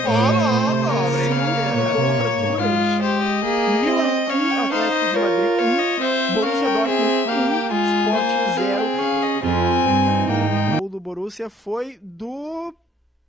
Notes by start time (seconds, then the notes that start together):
Already playing: C5
0.06 A2 A3 C#5
0.47 A#2 C5
0.69 C3
0.89 C#3 A#3 A#4 C#5
1.31 F5
1.74 A#2 C#5
1.96 C3
2.18 A#2
2.39 G#2
2.59 G#3 F4 F5
3.01 G4 C5
3.22 D#5
3.44 A#3 G#4
3.86 C4 D#5
4.29 C#4 C#5 F5
4.51 G5
4.71 D#4 C5 F5
4.93 D#5
5.14 F4 A#4 C#5
5.57 C#5 F5
5.78 D#5
6.00 C4 C5 E5
6.42 C#4 A#4 F5
6.65 G5
6.85 C4 G#4 E5
7.28 A#3 G4 F5
7.51 G5
7.71 G#3 F4 G#5
8.13 A#3 C5
8.56 C4 G#4 F5
8.79 G5
8.99 C#4 F5
9.22 D#5
9.42 F2 C4 F4 G#5
9.86 G2 C4
10.08 D#4
10.29 G#2 A#3 G5
10.50 G#3
10.72 D#3 A#3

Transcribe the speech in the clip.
Ó, louco, brincadeira. Com fraturas. Milan 1, Atlético de Madrid 1. Borussia Dortmund 1, Sporting 0. Quem fez o gol do Borussia? O gol do Borussia foi do.